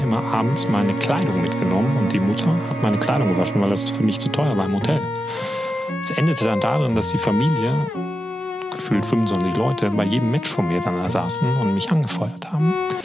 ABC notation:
X:1
M:4/4
L:1/16
Q:1/4=57
K:Bbm
V:1 name="Cello"
B12 z2 A2 | B2 c2 d2 c2 B4 G4 | F4 E2 F2 B4 z2 G2 |]
V:2 name="Cello"
D, F, B, D B,4 E4 D4 | z4 D4 z4 D4 | z4 C4 z4 D4 |]
V:3 name="Cello" clef=bass
D12- D2 z2 | z4 F,4 z4 F,4 | z4 F,4 z4 F,4 |]
V:4 name="Cello" clef=bass
B,,16 | B,,4 z4 F,,4 z4 | =A,,4 z4 B,,4 z4 |]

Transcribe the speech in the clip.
immer abends meine Kleidung mitgenommen und die Mutter hat meine Kleidung gewaschen, weil das für mich zu teuer war im Hotel. Es endete dann darin, dass die Familie gefühlt 25 Leute bei jedem Match von mir dann da saßen und mich angefeuert haben.